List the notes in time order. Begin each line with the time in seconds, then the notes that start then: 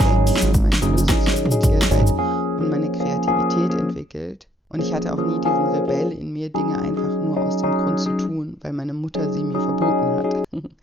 0.00 G#1 F#3 C#4 D#4 G#4, kick, snare, shaker
0.27 open hi-hat, shaker
0.36 snare
0.42 G#1, shaker
0.54 kick, shaker
0.73 snare
0.82 F#1 F#3 C#4 D#4 G#4, shaker
0.98 shaker
1.09 F#3 C#4 D#4 G#4, kick, snare, shaker
1.27 snare
1.36 shaker
1.45 mid tom
1.51 F#3 C#4 D#4 G#4, shaker
1.63 kick, floor tom, shaker
1.82 snare
1.91 G#1 F#3 C#4 D#4 G#4, shaker
2.00 floor tom
2.07 shaker
2.18 F3 A#3 C#4 G#4
2.60 F3 A#3 C#4 G#4
3.00 F3 A#3 C#4 G#4
3.27 F3 A#3 C#4 G#4
3.69 F3 A#3 C#4 G#4
4.78 F3 A#3 C#4 G#4
5.18 F3 A#3 C#4 G#4
5.45 F3 A#3 C#4 G#4
5.87 F3 A#3 C#4 G#4
6.54 F#3 C#4 D#4 G#4
6.97 F#3 C#4 D#4 G#4
7.36 F#3 C#4 D#4 G#4
7.63 F#3 C#4 D#4 G#4
8.05 F#3 C#4 D#4 G#4
9.14 F#3 C#4 D#4 G#4
9.54 F#3 C#4 D#4 G#4
9.81 F#3 C#4 D#4 G#4
10.24 F#3 C#4 D#4 G#4